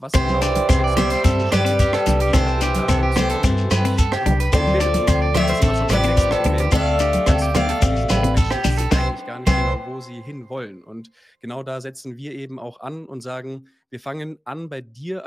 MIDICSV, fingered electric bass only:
0, 0, Header, 1, 2, 480
1, 0, Start_track
1, 0, Key_signature, 0, "major"
1, 0, Tempo, 549451
1, 129, Time_signature, 4, 2, 24, 8
1, 10501, End_track
2, 0, Start_track
2, 0, Title_t, "Fingered electric bass"
2, 0, Program_c, 0, 33
2, 131, Note_on_c, 0, 36, 80
2, 519, Note_off_c, 0, 36, 0
2, 606, Note_on_c, 0, 36, 81
2, 996, Note_off_c, 0, 36, 0
2, 1091, Note_on_c, 0, 43, 84
2, 1285, Note_off_c, 0, 43, 0
2, 1335, Note_on_c, 0, 43, 75
2, 1721, Note_off_c, 0, 43, 0
2, 1808, Note_on_c, 0, 36, 71
2, 2002, Note_off_c, 0, 36, 0
2, 2045, Note_on_c, 0, 36, 78
2, 2434, Note_off_c, 0, 36, 0
2, 2519, Note_on_c, 0, 36, 80
2, 2909, Note_off_c, 0, 36, 0
2, 3001, Note_on_c, 0, 43, 79
2, 3196, Note_off_c, 0, 43, 0
2, 3239, Note_on_c, 0, 43, 72
2, 3627, Note_off_c, 0, 43, 0
2, 3717, Note_on_c, 0, 36, 82
2, 3912, Note_off_c, 0, 36, 0
2, 3961, Note_on_c, 0, 38, 87
2, 4347, Note_off_c, 0, 38, 0
2, 4437, Note_on_c, 0, 38, 89
2, 4824, Note_off_c, 0, 38, 0
2, 4913, Note_on_c, 0, 33, 83
2, 5107, Note_off_c, 0, 33, 0
2, 5143, Note_on_c, 0, 33, 77
2, 5534, Note_off_c, 0, 33, 0
2, 5630, Note_on_c, 0, 38, 76
2, 5824, Note_off_c, 0, 38, 0
2, 5874, Note_on_c, 0, 38, 89
2, 6260, Note_off_c, 0, 38, 0
2, 6357, Note_on_c, 0, 38, 81
2, 6742, Note_off_c, 0, 38, 0
2, 6835, Note_on_c, 0, 33, 80
2, 7027, Note_off_c, 0, 33, 0
2, 7072, Note_on_c, 0, 33, 76
2, 7459, Note_off_c, 0, 33, 0
2, 7555, Note_on_c, 0, 35, 74
2, 7748, Note_off_c, 0, 35, 0
2, 7792, Note_on_c, 0, 36, 83
2, 7926, Note_off_c, 0, 36, 0
2, 8275, Note_on_c, 0, 36, 83
2, 8498, Note_off_c, 0, 36, 0
2, 10501, End_track
0, 0, End_of_file